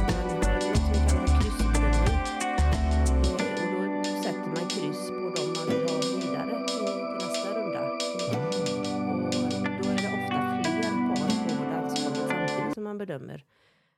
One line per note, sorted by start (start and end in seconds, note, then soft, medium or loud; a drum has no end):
0.00 0.73 G3 medium
0.00 3.37 D5 medium
0.00 3.36 F#5 medium
0.00 0.73 B5 medium
0.00 3.38 D6 medium
0.08 0.71 B3 medium
0.08 0.71 D4 medium
0.08 0.71 F#4 medium
0.08 0.72 G4 medium
0.08 0.72 F#5 loud
0.08 kick loud
0.08 cross-stick medium
0.08 open hi-hat medium
0.08 cabasa soft
0.29 cabasa soft
0.42 0.53 G1 medium
0.42 0.73 D4 loud
0.42 high bongo medium
0.42 cabasa medium
0.61 open hi-hat soft
0.61 cabasa soft
0.73 1.15 D2 loud
0.73 2.68 A3 medium
0.73 2.69 C4 medium
0.73 2.69 D4 medium
0.73 3.37 C5 medium
0.73 2.70 C5 loud
0.73 2.70 F#5 medium
0.73 3.37 D6 medium
0.73 kick loud
0.73 open hi-hat medium
0.73 cabasa soft
0.94 open hi-hat soft
0.94 high bongo soft
0.94 cabasa soft
1.09 cabasa medium
1.27 1.45 D2 medium
1.27 open hi-hat soft
1.27 cabasa soft
1.41 kick loud
1.41 cross-stick medium
1.41 open hi-hat medium
1.41 cabasa soft
1.59 2.08 A1 medium
1.59 open hi-hat soft
1.59 high bongo medium
1.59 cabasa soft
1.75 2.08 D4 medium
1.75 cabasa medium
1.93 open hi-hat soft
1.93 cabasa soft
2.06 2.18 D2 medium
2.06 2.41 G4 loud
2.06 kick loud
2.06 open hi-hat medium
2.06 high bongo medium
2.06 cabasa soft
2.25 open hi-hat soft
2.25 cabasa soft
2.41 3.02 F#4 medium
2.41 cabasa medium
2.58 3.06 D2 loud
2.58 cross-stick soft
2.58 open hi-hat soft
2.58 cabasa soft
2.71 3.35 A3 medium
2.71 3.35 C4 medium
2.71 3.35 D4 medium
2.71 3.35 F#4 medium
2.71 3.35 E5 loud
2.71 kick medium
2.71 cross-stick medium
2.71 open hi-hat medium
2.71 high bongo medium
2.71 cabasa soft
2.91 open hi-hat soft
2.91 cabasa soft
3.05 3.27 C2 medium
3.05 cabasa medium
3.23 open hi-hat soft
3.23 high bongo soft
3.23 cabasa soft
3.37 5.65 G3 medium
3.37 5.65 B3 medium
3.37 5.66 D4 medium
3.37 5.67 F#4 medium
3.37 5.68 F#4 medium
3.37 5.67 B4 medium
3.37 8.30 B4 medium
3.37 12.62 D5 medium
3.37 12.62 D6 medium
3.37 open hi-hat medium
3.57 open hi-hat soft
4.04 open hi-hat medium
4.23 open hi-hat soft
4.56 open hi-hat soft
4.70 open hi-hat medium
5.36 open hi-hat medium
5.55 open hi-hat soft
5.67 8.29 G3 medium
5.67 8.29 B3 medium
5.67 8.29 C4 medium
5.67 8.30 B4 medium
5.67 8.31 E5 medium
5.88 open hi-hat soft
6.02 open hi-hat medium
6.21 open hi-hat soft
6.68 open hi-hat medium
6.87 open hi-hat soft
7.20 open hi-hat soft
7.34 open hi-hat medium
8.00 open hi-hat medium
8.19 open hi-hat soft
8.31 11.25 G3 medium
8.31 11.27 G3 medium
8.31 8.34 B3 medium
8.31 11.27 B3 medium
8.31 11.26 D4 medium
8.31 11.27 B4 medium
8.31 12.73 F#5 medium
8.31 11.27 F#5 medium
8.52 open hi-hat soft
8.66 open hi-hat medium
8.84 open hi-hat soft
9.32 open hi-hat medium
9.51 open hi-hat soft
9.66 9.74 D4 medium
9.83 open hi-hat soft
9.98 10.29 G4 loud
9.98 open hi-hat medium
10.31 10.65 F#4 medium
10.64 11.12 E4 medium
10.64 open hi-hat medium
10.83 open hi-hat soft
11.16 open hi-hat soft
11.28 12.61 A3 medium
11.28 12.61 C4 medium
11.28 12.73 D4 medium
11.28 12.62 D4 medium
11.28 12.62 F#4 medium
11.28 12.73 C5 medium
11.28 12.62 C5 medium
11.28 open hi-hat medium
11.49 open hi-hat soft
11.96 open hi-hat medium
12.15 open hi-hat soft
12.30 12.63 D4 medium
12.48 open hi-hat soft